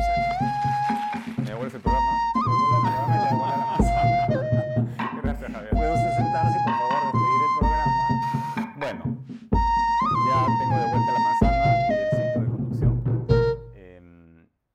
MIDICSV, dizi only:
0, 0, Header, 1, 2, 480
1, 0, Start_track
1, 0, Tempo, 481541
1, 1859, Time_signature, 4, 2, 24, 8
1, 7604, Tempo, 471328
1, 14345, End_track
2, 0, Start_track
2, 0, Title_t, "Dizi"
2, 0, Program_c, 0, 73
2, 0, Note_on_c, 0, 77, 88
2, 420, Note_on_c, 0, 80, 72
2, 435, Note_off_c, 0, 77, 0
2, 1140, Note_off_c, 0, 80, 0
2, 1858, Note_on_c, 0, 82, 93
2, 2307, Note_off_c, 0, 82, 0
2, 2339, Note_on_c, 0, 84, 92
2, 2406, Note_on_c, 0, 87, 75
2, 2421, Note_off_c, 0, 84, 0
2, 2463, Note_on_c, 0, 84, 106
2, 2478, Note_off_c, 0, 87, 0
2, 2836, Note_on_c, 0, 82, 85
2, 2851, Note_off_c, 0, 84, 0
2, 3073, Note_on_c, 0, 80, 82
2, 3087, Note_off_c, 0, 82, 0
2, 3309, Note_on_c, 0, 82, 88
2, 3324, Note_off_c, 0, 80, 0
2, 3804, Note_on_c, 0, 77, 91
2, 3819, Note_off_c, 0, 82, 0
2, 4274, Note_off_c, 0, 77, 0
2, 4279, Note_on_c, 0, 75, 68
2, 4335, Note_on_c, 0, 72, 53
2, 4350, Note_off_c, 0, 75, 0
2, 4405, Note_on_c, 0, 75, 64
2, 4420, Note_off_c, 0, 72, 0
2, 4750, Note_off_c, 0, 75, 0
2, 5728, Note_on_c, 0, 77, 78
2, 6191, Note_on_c, 0, 80, 77
2, 6206, Note_off_c, 0, 77, 0
2, 6654, Note_on_c, 0, 82, 81
2, 6669, Note_off_c, 0, 80, 0
2, 7105, Note_off_c, 0, 82, 0
2, 7111, Note_on_c, 0, 84, 102
2, 7560, Note_off_c, 0, 84, 0
2, 7600, Note_on_c, 0, 82, 92
2, 8529, Note_off_c, 0, 82, 0
2, 9553, Note_on_c, 0, 82, 100
2, 10019, Note_on_c, 0, 84, 105
2, 10034, Note_off_c, 0, 82, 0
2, 10078, Note_on_c, 0, 87, 85
2, 10093, Note_off_c, 0, 84, 0
2, 10172, Note_on_c, 0, 84, 107
2, 10188, Note_off_c, 0, 87, 0
2, 10509, Note_on_c, 0, 82, 93
2, 10524, Note_off_c, 0, 84, 0
2, 10742, Note_on_c, 0, 80, 92
2, 10757, Note_off_c, 0, 82, 0
2, 10976, Note_on_c, 0, 82, 97
2, 10992, Note_off_c, 0, 80, 0
2, 11458, Note_off_c, 0, 82, 0
2, 11469, Note_on_c, 0, 77, 103
2, 11959, Note_on_c, 0, 75, 82
2, 11974, Note_off_c, 0, 77, 0
2, 12427, Note_off_c, 0, 75, 0
2, 13367, Note_on_c, 0, 70, 87
2, 13590, Note_off_c, 0, 70, 0
2, 14345, End_track
0, 0, End_of_file